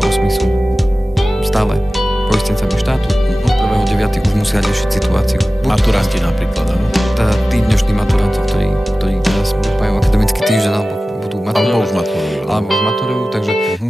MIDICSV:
0, 0, Header, 1, 6, 480
1, 0, Start_track
1, 0, Tempo, 769231
1, 728, Time_signature, 6, 3, 24, 8
1, 8592, End_track
2, 0, Start_track
2, 0, Title_t, "Clean electric guitar"
2, 0, Program_c, 0, 27
2, 16, Note_on_c, 0, 67, 85
2, 527, Note_off_c, 0, 67, 0
2, 738, Note_on_c, 0, 69, 92
2, 1093, Note_off_c, 0, 69, 0
2, 1093, Note_on_c, 0, 67, 92
2, 1215, Note_off_c, 0, 67, 0
2, 1217, Note_on_c, 0, 71, 91
2, 1933, Note_off_c, 0, 71, 0
2, 1936, Note_on_c, 0, 74, 83
2, 2177, Note_off_c, 0, 74, 0
2, 2180, Note_on_c, 0, 79, 111
2, 2779, Note_off_c, 0, 79, 0
2, 2779, Note_on_c, 0, 78, 111
2, 3109, Note_off_c, 0, 78, 0
2, 6504, Note_on_c, 0, 76, 127
2, 7211, Note_off_c, 0, 76, 0
2, 7213, Note_on_c, 0, 74, 108
2, 7927, Note_off_c, 0, 74, 0
2, 7929, Note_on_c, 0, 72, 119
2, 8383, Note_off_c, 0, 72, 0
2, 8414, Note_on_c, 0, 69, 98
2, 8592, Note_off_c, 0, 69, 0
2, 8592, End_track
3, 0, Start_track
3, 0, Title_t, "Tine electric piano"
3, 0, Program_c, 1, 4
3, 0, Control_c, 1, 64, 127
3, 0, Note_on_c, 1, 55, 72
3, 0, Note_on_c, 1, 60, 63
3, 0, Note_on_c, 1, 67, 66
3, 0, Note_on_c, 1, 71, 64
3, 0, Note_on_c, 1, 76, 69
3, 5, Note_off_c, 1, 55, 0
3, 5, Note_on_c, 1, 55, 67
3, 13, Note_off_c, 1, 67, 0
3, 13, Note_on_c, 1, 67, 53
3, 21, Note_off_c, 1, 71, 0
3, 21, Note_on_c, 1, 71, 57
3, 29, Note_on_c, 1, 72, 63
3, 35, Note_on_c, 1, 78, 57
3, 75, Note_on_c, 1, 79, 68
3, 596, Note_off_c, 1, 55, 0
3, 601, Note_off_c, 1, 67, 0
3, 604, Note_off_c, 1, 71, 0
3, 608, Note_off_c, 1, 72, 0
3, 631, Note_off_c, 1, 79, 0
3, 726, Note_on_c, 1, 55, 72
3, 735, Control_c, 1, 64, 0
3, 735, Note_on_c, 1, 67, 73
3, 736, Note_off_c, 1, 60, 0
3, 736, Note_off_c, 1, 78, 0
3, 739, Note_off_c, 1, 76, 0
3, 740, Note_on_c, 1, 69, 65
3, 747, Note_on_c, 1, 71, 63
3, 755, Note_on_c, 1, 78, 77
3, 834, Control_c, 1, 64, 127
3, 1317, Note_off_c, 1, 55, 0
3, 1321, Note_off_c, 1, 67, 0
3, 1324, Note_off_c, 1, 69, 0
3, 1327, Note_off_c, 1, 71, 0
3, 1332, Note_off_c, 1, 78, 0
3, 1444, Note_on_c, 1, 55, 62
3, 1451, Note_on_c, 1, 67, 63
3, 1459, Note_on_c, 1, 69, 59
3, 1468, Note_on_c, 1, 71, 63
3, 1474, Note_on_c, 1, 74, 67
3, 2036, Note_off_c, 1, 55, 0
3, 2039, Note_off_c, 1, 67, 0
3, 2044, Note_off_c, 1, 69, 0
3, 2048, Note_off_c, 1, 71, 0
3, 2051, Note_off_c, 1, 74, 0
3, 2165, Note_on_c, 1, 55, 67
3, 2173, Note_on_c, 1, 67, 64
3, 2176, Control_c, 1, 64, 0
3, 2181, Note_on_c, 1, 71, 66
3, 2186, Note_on_c, 1, 72, 67
3, 2195, Note_on_c, 1, 76, 83
3, 2290, Control_c, 1, 64, 127
3, 2756, Note_off_c, 1, 55, 0
3, 2761, Note_off_c, 1, 67, 0
3, 2764, Note_off_c, 1, 71, 0
3, 2767, Note_off_c, 1, 72, 0
3, 2771, Note_off_c, 1, 76, 0
3, 2888, Note_on_c, 1, 55, 75
3, 2895, Note_on_c, 1, 67, 72
3, 2900, Note_on_c, 1, 71, 79
3, 2909, Note_on_c, 1, 72, 75
3, 2915, Note_on_c, 1, 74, 94
3, 3478, Note_off_c, 1, 55, 0
3, 3481, Note_off_c, 1, 67, 0
3, 3484, Note_off_c, 1, 71, 0
3, 3488, Note_off_c, 1, 72, 0
3, 3491, Note_off_c, 1, 74, 0
3, 3607, Note_on_c, 1, 55, 89
3, 3615, Control_c, 1, 64, 0
3, 3617, Note_on_c, 1, 67, 79
3, 3622, Note_on_c, 1, 71, 76
3, 3630, Note_on_c, 1, 72, 75
3, 3637, Note_on_c, 1, 76, 99
3, 3715, Control_c, 1, 64, 127
3, 4198, Note_off_c, 1, 55, 0
3, 4202, Note_off_c, 1, 67, 0
3, 4205, Note_off_c, 1, 71, 0
3, 4209, Note_off_c, 1, 72, 0
3, 4213, Note_off_c, 1, 76, 0
3, 4325, Note_on_c, 1, 55, 80
3, 4333, Note_on_c, 1, 67, 69
3, 4342, Note_on_c, 1, 71, 69
3, 4349, Note_on_c, 1, 72, 72
3, 4355, Note_on_c, 1, 74, 80
3, 4916, Note_off_c, 1, 55, 0
3, 4920, Note_off_c, 1, 67, 0
3, 4925, Note_off_c, 1, 71, 0
3, 4928, Note_off_c, 1, 72, 0
3, 4931, Note_off_c, 1, 74, 0
3, 5046, Note_on_c, 1, 55, 83
3, 5053, Note_on_c, 1, 67, 77
3, 5060, Note_on_c, 1, 71, 85
3, 5068, Note_on_c, 1, 72, 77
3, 5077, Note_on_c, 1, 78, 102
3, 5637, Note_off_c, 1, 55, 0
3, 5641, Note_off_c, 1, 67, 0
3, 5644, Note_off_c, 1, 71, 0
3, 5648, Note_off_c, 1, 72, 0
3, 5653, Note_off_c, 1, 78, 0
3, 5769, Note_on_c, 1, 55, 83
3, 5775, Note_on_c, 1, 67, 73
3, 5784, Note_on_c, 1, 71, 77
3, 5792, Note_on_c, 1, 72, 69
3, 5799, Note_on_c, 1, 79, 94
3, 6015, Note_off_c, 1, 79, 0
3, 6023, Note_on_c, 1, 79, 62
3, 6024, Note_on_c, 1, 74, 51
3, 6129, Note_off_c, 1, 79, 0
3, 6130, Note_off_c, 1, 74, 0
3, 6141, Note_on_c, 1, 83, 61
3, 6144, Note_on_c, 1, 78, 59
3, 6358, Note_off_c, 1, 55, 0
3, 6361, Note_off_c, 1, 67, 0
3, 6363, Note_off_c, 1, 83, 0
3, 6364, Note_off_c, 1, 78, 0
3, 6366, Note_off_c, 1, 71, 0
3, 6370, Note_off_c, 1, 72, 0
3, 6379, Note_on_c, 1, 81, 64
3, 6383, Note_on_c, 1, 76, 57
3, 6486, Note_on_c, 1, 55, 76
3, 6493, Note_on_c, 1, 67, 72
3, 6495, Control_c, 1, 64, 0
3, 6500, Note_on_c, 1, 69, 66
3, 6507, Note_on_c, 1, 71, 69
3, 6515, Note_on_c, 1, 78, 86
3, 6591, Control_c, 1, 64, 127
3, 6602, Note_off_c, 1, 81, 0
3, 6604, Note_off_c, 1, 76, 0
3, 7077, Note_off_c, 1, 55, 0
3, 7080, Note_off_c, 1, 67, 0
3, 7084, Note_off_c, 1, 69, 0
3, 7087, Note_off_c, 1, 71, 0
3, 7092, Note_off_c, 1, 78, 0
3, 7201, Note_on_c, 1, 55, 74
3, 7209, Note_on_c, 1, 67, 70
3, 7215, Note_on_c, 1, 69, 64
3, 7222, Note_on_c, 1, 71, 67
3, 7232, Note_on_c, 1, 76, 74
3, 7794, Note_off_c, 1, 55, 0
3, 7798, Note_off_c, 1, 67, 0
3, 7802, Note_off_c, 1, 69, 0
3, 7805, Note_off_c, 1, 71, 0
3, 7810, Note_off_c, 1, 76, 0
3, 7919, Note_on_c, 1, 55, 81
3, 7926, Note_on_c, 1, 67, 69
3, 7933, Note_on_c, 1, 69, 74
3, 7936, Control_c, 1, 64, 0
3, 7940, Note_on_c, 1, 72, 70
3, 7947, Note_on_c, 1, 76, 90
3, 8027, Control_c, 1, 64, 127
3, 8513, Note_off_c, 1, 55, 0
3, 8517, Note_off_c, 1, 67, 0
3, 8520, Note_off_c, 1, 69, 0
3, 8524, Note_off_c, 1, 72, 0
3, 8527, Note_off_c, 1, 76, 0
3, 8592, End_track
4, 0, Start_track
4, 0, Title_t, "String section"
4, 0, Program_c, 2, 48
4, 727, Note_on_c, 2, 67, 87
4, 728, Note_on_c, 2, 55, 72
4, 729, Note_on_c, 2, 47, 67
4, 730, Note_on_c, 2, 57, 66
4, 2153, Note_off_c, 2, 55, 0
4, 2154, Note_off_c, 2, 57, 0
4, 2171, Note_on_c, 2, 52, 74
4, 2173, Note_on_c, 2, 57, 66
4, 3582, Note_off_c, 2, 67, 0
4, 3583, Note_off_c, 2, 47, 0
4, 3595, Note_off_c, 2, 52, 0
4, 3596, Note_off_c, 2, 57, 0
4, 3607, Note_on_c, 2, 67, 84
4, 3609, Note_on_c, 2, 55, 65
4, 3609, Note_on_c, 2, 57, 61
4, 3609, Note_on_c, 2, 60, 73
4, 6462, Note_off_c, 2, 67, 0
4, 6463, Note_off_c, 2, 55, 0
4, 6463, Note_off_c, 2, 60, 0
4, 6464, Note_off_c, 2, 57, 0
4, 8592, End_track
5, 0, Start_track
5, 0, Title_t, "Analog synth bass"
5, 0, Program_c, 3, 38
5, 0, Note_on_c, 3, 31, 88
5, 227, Note_off_c, 3, 31, 0
5, 255, Note_on_c, 3, 35, 83
5, 468, Note_off_c, 3, 35, 0
5, 497, Note_on_c, 3, 30, 87
5, 709, Note_off_c, 3, 30, 0
5, 735, Note_on_c, 3, 31, 112
5, 1186, Note_off_c, 3, 31, 0
5, 1217, Note_on_c, 3, 30, 85
5, 1668, Note_off_c, 3, 30, 0
5, 1700, Note_on_c, 3, 33, 94
5, 1910, Note_off_c, 3, 33, 0
5, 1936, Note_on_c, 3, 30, 88
5, 2148, Note_off_c, 3, 30, 0
5, 2174, Note_on_c, 3, 31, 100
5, 2626, Note_off_c, 3, 31, 0
5, 2657, Note_on_c, 3, 31, 93
5, 3107, Note_off_c, 3, 31, 0
5, 3133, Note_on_c, 3, 35, 93
5, 3346, Note_off_c, 3, 35, 0
5, 3375, Note_on_c, 3, 30, 81
5, 3588, Note_off_c, 3, 30, 0
5, 3615, Note_on_c, 3, 31, 101
5, 4066, Note_off_c, 3, 31, 0
5, 4096, Note_on_c, 3, 33, 86
5, 4308, Note_off_c, 3, 33, 0
5, 4338, Note_on_c, 3, 35, 84
5, 4788, Note_off_c, 3, 35, 0
5, 4819, Note_on_c, 3, 30, 88
5, 5030, Note_off_c, 3, 30, 0
5, 5055, Note_on_c, 3, 31, 101
5, 5507, Note_off_c, 3, 31, 0
5, 5535, Note_on_c, 3, 31, 94
5, 6226, Note_off_c, 3, 31, 0
5, 6259, Note_on_c, 3, 30, 98
5, 6470, Note_off_c, 3, 30, 0
5, 8592, End_track
6, 0, Start_track
6, 0, Title_t, "Drums"
6, 9, Note_on_c, 9, 42, 63
6, 19, Note_on_c, 9, 37, 108
6, 71, Note_off_c, 9, 42, 0
6, 81, Note_off_c, 9, 37, 0
6, 249, Note_on_c, 9, 42, 59
6, 312, Note_off_c, 9, 42, 0
6, 492, Note_on_c, 9, 42, 74
6, 494, Note_on_c, 9, 36, 86
6, 555, Note_off_c, 9, 42, 0
6, 556, Note_off_c, 9, 36, 0
6, 730, Note_on_c, 9, 36, 100
6, 734, Note_on_c, 9, 42, 63
6, 793, Note_off_c, 9, 36, 0
6, 796, Note_off_c, 9, 42, 0
6, 974, Note_on_c, 9, 42, 51
6, 1036, Note_off_c, 9, 42, 0
6, 1212, Note_on_c, 9, 42, 64
6, 1274, Note_off_c, 9, 42, 0
6, 1450, Note_on_c, 9, 42, 71
6, 1460, Note_on_c, 9, 37, 102
6, 1512, Note_off_c, 9, 42, 0
6, 1522, Note_off_c, 9, 37, 0
6, 1689, Note_on_c, 9, 42, 56
6, 1751, Note_off_c, 9, 42, 0
6, 1933, Note_on_c, 9, 36, 93
6, 1934, Note_on_c, 9, 42, 86
6, 1996, Note_off_c, 9, 36, 0
6, 1996, Note_off_c, 9, 42, 0
6, 2168, Note_on_c, 9, 36, 105
6, 2169, Note_on_c, 9, 42, 65
6, 2231, Note_off_c, 9, 36, 0
6, 2231, Note_off_c, 9, 42, 0
6, 2413, Note_on_c, 9, 42, 52
6, 2475, Note_off_c, 9, 42, 0
6, 2650, Note_on_c, 9, 36, 81
6, 2651, Note_on_c, 9, 42, 61
6, 2713, Note_off_c, 9, 36, 0
6, 2714, Note_off_c, 9, 42, 0
6, 2890, Note_on_c, 9, 42, 76
6, 2900, Note_on_c, 9, 37, 109
6, 2952, Note_off_c, 9, 42, 0
6, 2962, Note_off_c, 9, 37, 0
6, 3132, Note_on_c, 9, 42, 60
6, 3194, Note_off_c, 9, 42, 0
6, 3372, Note_on_c, 9, 36, 80
6, 3374, Note_on_c, 9, 42, 87
6, 3435, Note_off_c, 9, 36, 0
6, 3436, Note_off_c, 9, 42, 0
6, 3607, Note_on_c, 9, 49, 94
6, 3608, Note_on_c, 9, 36, 111
6, 3608, Note_on_c, 9, 42, 65
6, 3669, Note_off_c, 9, 49, 0
6, 3670, Note_off_c, 9, 42, 0
6, 3671, Note_off_c, 9, 36, 0
6, 3851, Note_on_c, 9, 42, 51
6, 3914, Note_off_c, 9, 42, 0
6, 4093, Note_on_c, 9, 42, 51
6, 4155, Note_off_c, 9, 42, 0
6, 4331, Note_on_c, 9, 42, 72
6, 4341, Note_on_c, 9, 38, 109
6, 4393, Note_off_c, 9, 42, 0
6, 4403, Note_off_c, 9, 38, 0
6, 4569, Note_on_c, 9, 42, 60
6, 4631, Note_off_c, 9, 42, 0
6, 4813, Note_on_c, 9, 36, 94
6, 4814, Note_on_c, 9, 42, 55
6, 4876, Note_off_c, 9, 36, 0
6, 4877, Note_off_c, 9, 42, 0
6, 5051, Note_on_c, 9, 36, 112
6, 5054, Note_on_c, 9, 42, 67
6, 5113, Note_off_c, 9, 36, 0
6, 5117, Note_off_c, 9, 42, 0
6, 5293, Note_on_c, 9, 42, 57
6, 5356, Note_off_c, 9, 42, 0
6, 5530, Note_on_c, 9, 42, 47
6, 5593, Note_off_c, 9, 42, 0
6, 5770, Note_on_c, 9, 42, 78
6, 5781, Note_on_c, 9, 38, 125
6, 5833, Note_off_c, 9, 42, 0
6, 5843, Note_off_c, 9, 38, 0
6, 6012, Note_on_c, 9, 42, 64
6, 6075, Note_off_c, 9, 42, 0
6, 6255, Note_on_c, 9, 36, 89
6, 6257, Note_on_c, 9, 42, 56
6, 6317, Note_off_c, 9, 36, 0
6, 6320, Note_off_c, 9, 42, 0
6, 8592, End_track
0, 0, End_of_file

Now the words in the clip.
sú stále poistencami štátu. Uh-huh. Od 1.9. už musia riešiť situáciu. Buď maturanti nastupom, napríklad, áno? Teda tí dnešní maturanti, ktorí, ktorí teraz buď majú akademický týždeň, alebo budú maturovať. Alebo už maturujú. No. Alebo už maturujú, takže uh-huh.